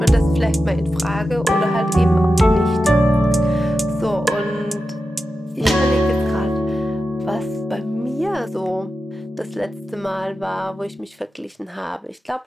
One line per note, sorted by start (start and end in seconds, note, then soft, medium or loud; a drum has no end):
0.07 1.43 D2 medium
0.07 2.83 D3 soft
0.07 2.83 E3 medium
0.07 2.83 C#4 soft
0.07 kick medium
0.07 closed hi-hat medium
0.54 closed hi-hat soft
1.00 closed hi-hat medium
1.47 1.92 G3 medium
1.47 1.96 G4 medium
1.47 muted fingered electric bass stroke soft
1.47 cross-stick medium
1.47 closed hi-hat medium
1.92 2.38 F#3 medium
1.92 2.42 F#4 medium
1.92 closed hi-hat soft
1.96 2.90 E2 medium
2.38 2.84 A4 medium
2.38 kick medium
2.38 closed hi-hat medium
2.43 2.85 A3 medium
2.86 5.63 B1 medium
2.86 3.49 D3 soft
2.86 3.49 E3 soft
2.86 3.49 A3 soft
2.86 4.70 D4 medium
2.86 3.49 C#5 soft
2.86 4.68 D5 medium
2.86 closed hi-hat medium
3.34 closed hi-hat soft
3.79 closed hi-hat medium
4.27 cross-stick medium
4.27 closed hi-hat soft
4.71 closed hi-hat soft
5.17 closed hi-hat medium
5.60 9.88 D3 medium
5.60 9.90 A3 medium
5.65 9.91 D2 medium
5.65 9.91 E4 medium
5.65 snare medium
5.65 floor tom medium
5.70 9.93 F#4 medium
5.70 9.94 C#5 medium